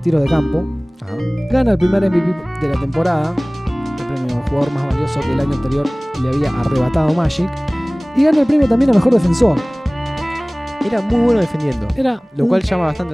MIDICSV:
0, 0, Header, 1, 5, 480
1, 0, Start_track
1, 0, Key_signature, -1, "minor"
1, 0, Tempo, 618557
1, 204, Time_signature, 4, 2, 24, 8
1, 10185, End_track
2, 0, Start_track
2, 0, Title_t, "Tenor saxophone"
2, 0, Program_c, 0, 66
2, 1644, Note_on_c, 0, 63, 83
2, 1907, Note_on_c, 0, 66, 80
2, 1918, Note_off_c, 0, 63, 0
2, 2132, Note_off_c, 0, 66, 0
2, 2137, Note_on_c, 0, 67, 98
2, 2199, Note_off_c, 0, 67, 0
2, 2282, Note_on_c, 0, 65, 80
2, 2622, Note_on_c, 0, 67, 93
2, 2634, Note_off_c, 0, 65, 0
2, 2864, Note_on_c, 0, 65, 92
2, 2876, Note_off_c, 0, 67, 0
2, 3094, Note_off_c, 0, 65, 0
2, 3098, Note_on_c, 0, 65, 103
2, 3292, Note_on_c, 0, 61, 61
2, 3303, Note_off_c, 0, 65, 0
2, 3335, Note_on_c, 0, 62, 90
2, 3347, Note_off_c, 0, 61, 0
2, 3581, Note_on_c, 0, 65, 101
2, 3593, Note_off_c, 0, 62, 0
2, 3816, Note_on_c, 0, 69, 105
2, 3828, Note_off_c, 0, 65, 0
2, 4049, Note_on_c, 0, 70, 116
2, 4061, Note_off_c, 0, 69, 0
2, 4190, Note_off_c, 0, 70, 0
2, 4194, Note_on_c, 0, 67, 84
2, 4536, Note_on_c, 0, 69, 87
2, 4548, Note_off_c, 0, 67, 0
2, 4779, Note_on_c, 0, 67, 96
2, 4791, Note_off_c, 0, 69, 0
2, 4968, Note_off_c, 0, 67, 0
2, 4971, Note_on_c, 0, 66, 72
2, 5022, Note_on_c, 0, 67, 98
2, 5034, Note_off_c, 0, 66, 0
2, 5260, Note_on_c, 0, 64, 90
2, 5271, Note_off_c, 0, 67, 0
2, 5500, Note_on_c, 0, 61, 87
2, 5511, Note_off_c, 0, 64, 0
2, 5745, Note_on_c, 0, 62, 89
2, 5757, Note_off_c, 0, 61, 0
2, 5975, Note_off_c, 0, 62, 0
2, 5991, Note_on_c, 0, 64, 100
2, 6133, Note_on_c, 0, 65, 78
2, 6144, Note_off_c, 0, 64, 0
2, 6221, Note_on_c, 0, 62, 84
2, 6232, Note_off_c, 0, 65, 0
2, 6461, Note_on_c, 0, 60, 69
2, 6472, Note_off_c, 0, 62, 0
2, 6693, Note_off_c, 0, 60, 0
2, 6945, Note_on_c, 0, 60, 89
2, 7069, Note_off_c, 0, 60, 0
2, 7100, Note_on_c, 0, 60, 79
2, 7188, Note_on_c, 0, 64, 92
2, 7200, Note_off_c, 0, 60, 0
2, 7416, Note_off_c, 0, 64, 0
2, 7431, Note_on_c, 0, 60, 102
2, 7676, Note_on_c, 0, 62, 107
2, 7687, Note_off_c, 0, 60, 0
2, 7924, Note_on_c, 0, 64, 126
2, 7936, Note_off_c, 0, 62, 0
2, 8068, Note_on_c, 0, 65, 102
2, 8079, Note_off_c, 0, 64, 0
2, 8168, Note_on_c, 0, 62, 104
2, 8180, Note_off_c, 0, 65, 0
2, 8626, Note_off_c, 0, 62, 0
2, 8639, Note_on_c, 0, 62, 85
2, 9310, Note_off_c, 0, 62, 0
2, 9833, Note_on_c, 0, 57, 93
2, 10079, Note_on_c, 0, 58, 83
2, 10090, Note_off_c, 0, 57, 0
2, 10185, Note_off_c, 0, 58, 0
2, 10185, End_track
3, 0, Start_track
3, 0, Title_t, "Vibraphone"
3, 0, Program_c, 1, 11
3, 201, Note_on_c, 1, 58, 77
3, 206, Note_on_c, 1, 62, 73
3, 214, Note_on_c, 1, 63, 73
3, 220, Note_on_c, 1, 67, 91
3, 445, Note_off_c, 1, 62, 0
3, 449, Note_off_c, 1, 63, 0
3, 452, Note_off_c, 1, 67, 0
3, 557, Note_off_c, 1, 58, 0
3, 834, Note_on_c, 1, 70, 67
3, 836, Note_on_c, 1, 62, 51
3, 923, Note_off_c, 1, 70, 0
3, 924, Note_off_c, 1, 62, 0
3, 927, Note_on_c, 1, 72, 62
3, 929, Note_on_c, 1, 63, 57
3, 1062, Note_off_c, 1, 72, 0
3, 1063, Note_off_c, 1, 63, 0
3, 1068, Note_on_c, 1, 74, 64
3, 1296, Note_off_c, 1, 74, 0
3, 1398, Note_on_c, 1, 57, 72
3, 1404, Note_on_c, 1, 63, 66
3, 1416, Note_on_c, 1, 65, 63
3, 1424, Note_on_c, 1, 66, 81
3, 1698, Note_off_c, 1, 57, 0
3, 1702, Note_off_c, 1, 63, 0
3, 1707, Note_off_c, 1, 65, 0
3, 1711, Note_off_c, 1, 66, 0
3, 2837, Note_on_c, 1, 57, 60
3, 2843, Note_on_c, 1, 60, 57
3, 2851, Note_on_c, 1, 62, 61
3, 2860, Note_on_c, 1, 65, 66
3, 3023, Note_off_c, 1, 57, 0
3, 3025, Note_off_c, 1, 60, 0
3, 3029, Note_off_c, 1, 62, 0
3, 3034, Note_off_c, 1, 65, 0
3, 4037, Note_on_c, 1, 55, 64
3, 4047, Note_on_c, 1, 58, 57
3, 4053, Note_on_c, 1, 62, 51
3, 4064, Note_on_c, 1, 64, 71
3, 4338, Note_off_c, 1, 55, 0
3, 4343, Note_off_c, 1, 58, 0
3, 4346, Note_off_c, 1, 62, 0
3, 4351, Note_off_c, 1, 64, 0
3, 4998, Note_on_c, 1, 55, 57
3, 5008, Note_on_c, 1, 58, 54
3, 5011, Note_on_c, 1, 61, 55
3, 5019, Note_on_c, 1, 64, 63
3, 5298, Note_off_c, 1, 55, 0
3, 5303, Note_off_c, 1, 58, 0
3, 5305, Note_off_c, 1, 61, 0
3, 5309, Note_off_c, 1, 64, 0
3, 5961, Note_on_c, 1, 53, 58
3, 5964, Note_on_c, 1, 55, 54
3, 5977, Note_on_c, 1, 60, 54
3, 5983, Note_on_c, 1, 64, 66
3, 6145, Note_off_c, 1, 53, 0
3, 6146, Note_off_c, 1, 55, 0
3, 6153, Note_off_c, 1, 60, 0
3, 6155, Note_off_c, 1, 64, 0
3, 6669, Note_on_c, 1, 53, 65
3, 6679, Note_on_c, 1, 55, 60
3, 6688, Note_on_c, 1, 60, 64
3, 6697, Note_on_c, 1, 64, 75
3, 7358, Note_off_c, 1, 53, 0
3, 7363, Note_off_c, 1, 55, 0
3, 7368, Note_off_c, 1, 60, 0
3, 7372, Note_off_c, 1, 64, 0
3, 8606, Note_on_c, 1, 53, 61
3, 8613, Note_on_c, 1, 55, 52
3, 8618, Note_on_c, 1, 60, 51
3, 8627, Note_on_c, 1, 62, 67
3, 8787, Note_off_c, 1, 53, 0
3, 8791, Note_off_c, 1, 55, 0
3, 8793, Note_off_c, 1, 60, 0
3, 8798, Note_off_c, 1, 62, 0
3, 10185, End_track
4, 0, Start_track
4, 0, Title_t, "Upright bass"
4, 0, Program_c, 2, 32
4, 0, Note_on_c, 2, 35, 72
4, 167, Note_off_c, 2, 35, 0
4, 204, Note_on_c, 2, 36, 96
4, 611, Note_off_c, 2, 36, 0
4, 919, Note_on_c, 2, 34, 82
4, 1125, Note_off_c, 2, 34, 0
4, 1164, Note_on_c, 2, 35, 100
4, 1368, Note_off_c, 2, 35, 0
4, 1405, Note_on_c, 2, 33, 89
4, 1608, Note_off_c, 2, 33, 0
4, 1881, Note_on_c, 2, 33, 85
4, 2086, Note_off_c, 2, 33, 0
4, 2127, Note_on_c, 2, 34, 83
4, 3054, Note_off_c, 2, 34, 0
4, 3327, Note_on_c, 2, 33, 86
4, 3530, Note_off_c, 2, 33, 0
4, 3804, Note_on_c, 2, 27, 84
4, 4008, Note_off_c, 2, 27, 0
4, 4039, Note_on_c, 2, 28, 89
4, 4448, Note_off_c, 2, 28, 0
4, 4763, Note_on_c, 2, 28, 88
4, 4967, Note_off_c, 2, 28, 0
4, 4999, Note_on_c, 2, 33, 99
4, 5205, Note_off_c, 2, 33, 0
4, 5239, Note_on_c, 2, 31, 73
4, 5445, Note_off_c, 2, 31, 0
4, 5713, Note_on_c, 2, 37, 76
4, 5921, Note_off_c, 2, 37, 0
4, 5964, Note_on_c, 2, 38, 102
4, 6371, Note_off_c, 2, 38, 0
4, 6690, Note_on_c, 2, 36, 83
4, 6891, Note_off_c, 2, 36, 0
4, 7159, Note_on_c, 2, 36, 83
4, 7365, Note_off_c, 2, 36, 0
4, 7647, Note_on_c, 2, 37, 84
4, 7849, Note_off_c, 2, 37, 0
4, 7889, Note_on_c, 2, 38, 92
4, 8294, Note_off_c, 2, 38, 0
4, 8613, Note_on_c, 2, 36, 81
4, 8813, Note_off_c, 2, 36, 0
4, 9089, Note_on_c, 2, 36, 75
4, 9290, Note_off_c, 2, 36, 0
4, 9805, Note_on_c, 2, 38, 79
4, 10185, Note_off_c, 2, 38, 0
4, 10185, End_track
5, 0, Start_track
5, 0, Title_t, "Drums"
5, 2124, Note_on_c, 9, 36, 103
5, 2126, Note_on_c, 9, 42, 83
5, 2202, Note_off_c, 9, 36, 0
5, 2204, Note_off_c, 9, 42, 0
5, 2270, Note_on_c, 9, 42, 45
5, 2348, Note_off_c, 9, 42, 0
5, 2369, Note_on_c, 9, 42, 74
5, 2447, Note_off_c, 9, 42, 0
5, 2516, Note_on_c, 9, 42, 50
5, 2593, Note_off_c, 9, 42, 0
5, 2621, Note_on_c, 9, 38, 101
5, 2698, Note_off_c, 9, 38, 0
5, 2748, Note_on_c, 9, 42, 57
5, 2825, Note_off_c, 9, 42, 0
5, 2848, Note_on_c, 9, 36, 84
5, 2850, Note_on_c, 9, 42, 71
5, 2925, Note_off_c, 9, 36, 0
5, 2928, Note_off_c, 9, 42, 0
5, 2992, Note_on_c, 9, 42, 55
5, 3069, Note_off_c, 9, 42, 0
5, 3087, Note_on_c, 9, 42, 85
5, 3165, Note_off_c, 9, 42, 0
5, 3231, Note_on_c, 9, 42, 51
5, 3308, Note_off_c, 9, 42, 0
5, 3329, Note_on_c, 9, 42, 74
5, 3407, Note_off_c, 9, 42, 0
5, 3467, Note_on_c, 9, 42, 55
5, 3469, Note_on_c, 9, 36, 90
5, 3545, Note_off_c, 9, 42, 0
5, 3547, Note_off_c, 9, 36, 0
5, 3579, Note_on_c, 9, 38, 112
5, 3657, Note_off_c, 9, 38, 0
5, 3709, Note_on_c, 9, 42, 45
5, 3786, Note_off_c, 9, 42, 0
5, 3808, Note_on_c, 9, 36, 85
5, 3810, Note_on_c, 9, 42, 74
5, 3885, Note_off_c, 9, 36, 0
5, 3887, Note_off_c, 9, 42, 0
5, 3959, Note_on_c, 9, 42, 52
5, 4037, Note_off_c, 9, 42, 0
5, 4050, Note_on_c, 9, 42, 87
5, 4128, Note_off_c, 9, 42, 0
5, 4190, Note_on_c, 9, 42, 44
5, 4268, Note_off_c, 9, 42, 0
5, 4287, Note_on_c, 9, 42, 70
5, 4364, Note_off_c, 9, 42, 0
5, 4434, Note_on_c, 9, 42, 49
5, 4512, Note_off_c, 9, 42, 0
5, 4538, Note_on_c, 9, 38, 93
5, 4615, Note_off_c, 9, 38, 0
5, 4665, Note_on_c, 9, 42, 59
5, 4743, Note_off_c, 9, 42, 0
5, 4768, Note_on_c, 9, 42, 86
5, 4845, Note_off_c, 9, 42, 0
5, 4908, Note_on_c, 9, 42, 57
5, 4986, Note_off_c, 9, 42, 0
5, 5007, Note_on_c, 9, 42, 81
5, 5084, Note_off_c, 9, 42, 0
5, 5148, Note_on_c, 9, 42, 51
5, 5226, Note_off_c, 9, 42, 0
5, 5242, Note_on_c, 9, 42, 72
5, 5320, Note_off_c, 9, 42, 0
5, 5383, Note_on_c, 9, 42, 52
5, 5387, Note_on_c, 9, 36, 79
5, 5461, Note_off_c, 9, 42, 0
5, 5464, Note_off_c, 9, 36, 0
5, 5497, Note_on_c, 9, 38, 112
5, 5574, Note_off_c, 9, 38, 0
5, 5623, Note_on_c, 9, 42, 43
5, 5626, Note_on_c, 9, 36, 83
5, 5700, Note_off_c, 9, 42, 0
5, 5704, Note_off_c, 9, 36, 0
5, 5722, Note_on_c, 9, 42, 71
5, 5800, Note_off_c, 9, 42, 0
5, 5870, Note_on_c, 9, 42, 52
5, 5948, Note_off_c, 9, 42, 0
5, 5960, Note_on_c, 9, 42, 89
5, 5963, Note_on_c, 9, 36, 105
5, 6037, Note_off_c, 9, 42, 0
5, 6041, Note_off_c, 9, 36, 0
5, 6105, Note_on_c, 9, 42, 49
5, 6183, Note_off_c, 9, 42, 0
5, 6209, Note_on_c, 9, 42, 66
5, 6286, Note_off_c, 9, 42, 0
5, 6355, Note_on_c, 9, 42, 48
5, 6433, Note_off_c, 9, 42, 0
5, 6461, Note_on_c, 9, 38, 101
5, 6538, Note_off_c, 9, 38, 0
5, 6591, Note_on_c, 9, 42, 57
5, 6669, Note_off_c, 9, 42, 0
5, 6691, Note_on_c, 9, 36, 83
5, 6698, Note_on_c, 9, 42, 80
5, 6769, Note_off_c, 9, 36, 0
5, 6776, Note_off_c, 9, 42, 0
5, 6837, Note_on_c, 9, 42, 56
5, 6914, Note_off_c, 9, 42, 0
5, 6930, Note_on_c, 9, 42, 92
5, 7007, Note_off_c, 9, 42, 0
5, 7075, Note_on_c, 9, 42, 48
5, 7153, Note_off_c, 9, 42, 0
5, 7166, Note_on_c, 9, 42, 68
5, 7243, Note_off_c, 9, 42, 0
5, 7310, Note_on_c, 9, 36, 94
5, 7310, Note_on_c, 9, 42, 55
5, 7387, Note_off_c, 9, 42, 0
5, 7388, Note_off_c, 9, 36, 0
5, 7424, Note_on_c, 9, 38, 121
5, 7501, Note_off_c, 9, 38, 0
5, 7553, Note_on_c, 9, 42, 49
5, 7630, Note_off_c, 9, 42, 0
5, 7650, Note_on_c, 9, 36, 83
5, 7650, Note_on_c, 9, 42, 73
5, 7727, Note_off_c, 9, 36, 0
5, 7728, Note_off_c, 9, 42, 0
5, 7804, Note_on_c, 9, 42, 53
5, 7882, Note_off_c, 9, 42, 0
5, 7895, Note_on_c, 9, 42, 91
5, 7973, Note_off_c, 9, 42, 0
5, 8034, Note_on_c, 9, 42, 45
5, 8111, Note_off_c, 9, 42, 0
5, 8136, Note_on_c, 9, 42, 75
5, 8213, Note_off_c, 9, 42, 0
5, 8282, Note_on_c, 9, 42, 51
5, 8359, Note_off_c, 9, 42, 0
5, 8388, Note_on_c, 9, 38, 101
5, 8466, Note_off_c, 9, 38, 0
5, 8515, Note_on_c, 9, 42, 59
5, 8593, Note_off_c, 9, 42, 0
5, 8613, Note_on_c, 9, 36, 82
5, 8617, Note_on_c, 9, 42, 75
5, 8691, Note_off_c, 9, 36, 0
5, 8694, Note_off_c, 9, 42, 0
5, 8759, Note_on_c, 9, 42, 56
5, 8837, Note_off_c, 9, 42, 0
5, 8859, Note_on_c, 9, 42, 81
5, 8937, Note_off_c, 9, 42, 0
5, 9001, Note_on_c, 9, 42, 48
5, 9078, Note_off_c, 9, 42, 0
5, 9093, Note_on_c, 9, 42, 77
5, 9170, Note_off_c, 9, 42, 0
5, 9232, Note_on_c, 9, 36, 88
5, 9232, Note_on_c, 9, 42, 51
5, 9309, Note_off_c, 9, 42, 0
5, 9310, Note_off_c, 9, 36, 0
5, 9808, Note_on_c, 9, 36, 101
5, 9810, Note_on_c, 9, 42, 83
5, 9885, Note_off_c, 9, 36, 0
5, 9888, Note_off_c, 9, 42, 0
5, 10049, Note_on_c, 9, 42, 70
5, 10127, Note_off_c, 9, 42, 0
5, 10185, End_track
0, 0, End_of_file